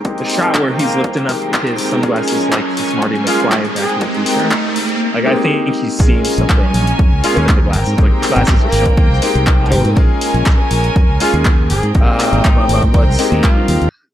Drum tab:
HH |xxoxx-oxxxo-xxox|xxo-x-oxxxoxxxox|xxoxx-ox--------|x-oxx-oxx-oxx-ox|
CP |----x-------x---|----x-------x---|----x-----------|----x-------x---|
BD |o---o---o-o-o---|o---o---o---o---|o---o-----------|o---o---o---o---|

HH |x-oxx-oxx-oxx-ox|x-oxx-oxx-o-x-ox|x-oxx-oxx-oxx-ox|
CP |--x-x-------x---|----x-------x---|--x-x-------x---|
BD |o---o--oo---o---|o---o---o---o---|o---o--oo---o---|